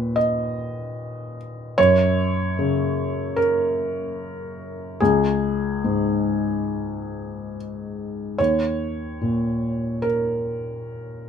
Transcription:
0.00 1.74 D#2 soft
0.00 1.78 A#2 soft
0.00 0.17 B4 medium
0.16 1.37 D#5 medium
1.78 4.97 F#2 medium
1.78 3.37 C#5 medium
2.59 5.01 C#3 soft
3.36 5.00 A#4 medium
5.00 8.35 C#2 soft
5.00 7.55 G#4 medium
5.84 8.38 G#2 soft
8.38 11.29 D#2 soft
8.38 10.04 C#5 medium
9.21 11.29 A#2 soft
10.02 11.29 A#4 medium

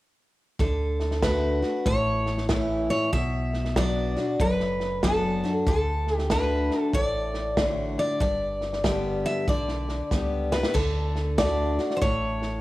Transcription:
0.59 1.63 D2 medium
0.59 1.21 D3 medium
0.59 1.25 A4 medium
0.59 kick medium
0.59 snare soft
1.00 snare soft
1.11 snare soft
1.22 1.62 D3 soft
1.22 1.62 A3 medium
1.22 1.62 D4 medium
1.22 1.61 F#4 medium
1.22 1.88 B4 medium
1.22 kick medium
1.22 snare medium
1.22 hi-hat pedal medium
1.62 1.86 D4 soft
1.62 1.85 F#4 soft
1.62 snare soft
1.85 2.89 A1 medium
1.85 3.08 A2 medium
1.85 2.46 C#5 medium
1.85 kick medium
1.85 snare soft
2.26 snare soft
2.37 snare soft
2.49 3.10 E3 medium
2.49 3.11 A3 medium
2.49 3.11 C#4 medium
2.49 3.11 E4 medium
2.49 kick medium
2.49 snare medium
2.49 hi-hat pedal medium
2.90 3.13 C#5 medium
2.90 snare soft
3.13 4.16 B1 medium
3.13 4.35 B2 medium
3.13 3.77 E5 medium
3.13 kick medium
3.13 snare soft
3.54 snare soft
3.65 snare soft
3.76 4.15 F#3 medium
3.76 4.16 B3 soft
3.76 4.16 D4 medium
3.76 4.15 F#4 medium
3.76 4.41 D5 medium
3.76 kick medium
3.76 snare loud
3.76 hi-hat pedal medium
4.17 4.40 D4 soft
4.17 4.39 F#4 soft
4.17 snare soft
4.40 5.43 F#1 medium
4.40 5.62 F#2 medium
4.40 5.03 B4 medium
4.40 kick medium
4.40 snare soft
4.60 snare soft
4.80 snare soft
5.03 5.42 F#3 medium
5.03 5.42 B3 soft
5.03 5.42 D4 medium
5.03 5.42 F#4 medium
5.03 5.52 A4 medium
5.03 kick medium
5.03 snare medium
5.03 hi-hat pedal medium
5.44 5.67 D4 soft
5.44 5.66 F#4 soft
5.44 snare soft
5.67 6.70 D2 medium
5.67 6.29 D3 medium
5.67 6.17 A4 medium
5.67 kick medium
5.67 snare soft
6.07 snare soft
6.17 6.31 G4 medium
6.17 snare soft
6.30 6.91 D3 medium
6.30 6.91 A3 medium
6.30 6.92 D4 medium
6.30 6.92 F#4 medium
6.30 6.80 B4 medium
6.30 kick medium
6.30 snare medium
6.30 hi-hat pedal medium
6.71 snare soft
6.80 6.94 A4 medium
6.93 7.97 A1 medium
6.93 8.16 A2 medium
6.93 7.66 D5 medium
6.93 kick medium
6.93 snare soft
7.34 snare soft
7.57 8.18 D3 medium
7.57 8.18 A3 soft
7.57 8.19 D4 medium
7.57 8.19 F#4 soft
7.57 kick medium
7.57 snare loud
7.57 hi-hat pedal medium
7.66 7.98 C#5 medium
7.98 8.20 D5 medium
7.98 snare soft
8.20 9.24 G1 medium
8.20 9.43 G2 medium
8.20 9.25 D5 medium
8.20 kick medium
8.20 snare soft
8.61 snare soft
8.73 snare soft
8.84 9.45 D3 soft
8.84 9.45 G3 medium
8.84 9.46 B3 medium
8.84 9.46 G4 medium
8.84 kick medium
8.84 snare medium
8.84 hi-hat pedal medium
9.25 9.49 E5 medium
9.25 snare soft
9.48 10.02 B1 medium
9.48 10.70 D3 medium
9.48 10.48 D5 medium
9.48 kick loud
9.48 snare soft
9.68 snare soft
9.89 snare soft
10.11 10.65 C#2 medium
10.11 10.50 G3 soft
10.11 10.50 B3 medium
10.11 10.51 G4 medium
10.11 kick medium
10.11 snare soft
10.11 hi-hat pedal medium
10.52 10.75 B3 soft
10.52 10.74 G4 medium
10.52 10.76 B4 medium
10.52 snare medium
10.63 snare medium
10.74 11.78 D2 medium
10.74 11.37 D3 medium
10.74 11.40 A4 medium
10.74 kick medium
10.74 snare soft
10.74 crash medium
11.15 snare soft
11.38 11.77 D3 medium
11.38 11.77 A3 medium
11.38 11.77 D4 medium
11.38 11.78 F#4 medium
11.38 11.96 D5 medium
11.38 kick medium
11.38 snare loud
11.38 hi-hat pedal medium
11.79 12.02 D4 soft
11.79 12.01 F#4 soft
11.79 snare soft
11.90 snare soft
11.97 12.01 C5 medium
12.01 12.60 A1 medium
12.01 12.60 A2 medium
12.01 12.60 C#5 medium
12.01 kick loud
12.01 snare soft
12.42 snare soft

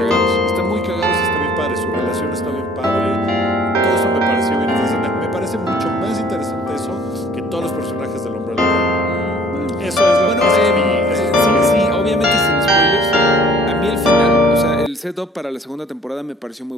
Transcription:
0.11 2.81 F3 medium
0.11 0.99 C6 loud
1.02 1.92 F4 medium
1.02 2.81 A5 loud
1.94 2.81 F4 soft
1.94 2.81 C5 medium
2.84 4.66 G3 medium
2.84 3.28 E5 medium
3.28 3.74 F5 medium
3.75 4.66 A#4 soft
3.75 4.66 C5 soft
3.75 4.20 G5 medium
4.21 4.68 G5 medium
4.68 5.64 A3 soft
4.68 5.64 A4 soft
4.68 4.70 C5 soft
4.68 5.64 C5 soft
4.68 5.63 F5 medium
5.67 8.53 C4 soft
5.67 8.05 E5 medium
6.66 7.60 G4 soft
7.61 8.53 G4 soft
7.61 8.53 C5 soft
8.57 10.38 F3 medium
8.57 10.38 F4 soft
8.57 10.38 A4 soft
8.57 9.92 C5 medium
8.57 9.92 C6 medium
9.97 10.39 D5 medium
9.97 10.40 D6 loud
10.41 11.30 F3 medium
10.41 11.29 F4 medium
10.41 11.30 A4 soft
10.41 11.29 C5 medium
10.41 11.29 C6 loud
11.33 13.10 D3 medium
11.33 13.11 F4 soft
11.33 13.10 A#4 medium
11.33 12.20 D5 medium
11.33 12.20 D6 loud
12.24 12.66 F5 loud
12.24 12.67 F6 loud
12.68 13.12 G5 medium
12.68 13.12 G6 loud
13.13 14.02 D3 medium
13.13 14.01 F4 medium
13.13 14.02 A#4 medium
13.13 14.01 F5 medium
13.13 14.00 F6 loud
14.05 14.86 A#3 medium
14.05 14.86 F4 medium
14.05 14.86 A#4 medium
14.05 14.86 D5 medium
14.05 14.86 D6 loud

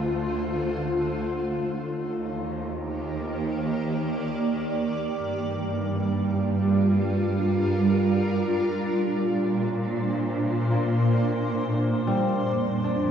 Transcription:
0.00 1.58 D2 medium
0.00 1.62 D3 medium
0.00 1.62 A3 medium
0.00 2.74 F4 medium
0.00 3.05 C5 medium
1.62 5.16 D#2 medium
1.62 5.20 D#3 medium
2.09 6.61 A#3 medium
2.19 6.65 G4 medium
3.23 6.65 D5 medium
5.20 8.81 G2 medium
5.20 8.85 G3 medium
5.35 12.49 D4 medium
6.14 10.31 F4 medium
6.82 10.31 A#4 medium
8.85 12.45 A#2 medium
8.85 12.49 A#2 medium
9.17 12.50 A#3 medium
9.23 13.11 C5 medium
10.72 13.11 A#3 soft
12.07 12.55 G3 medium
12.49 13.11 F2 medium
12.49 13.11 F3 medium
12.73 13.11 D#3 medium
12.84 13.11 D4 soft
13.01 13.11 C4 medium

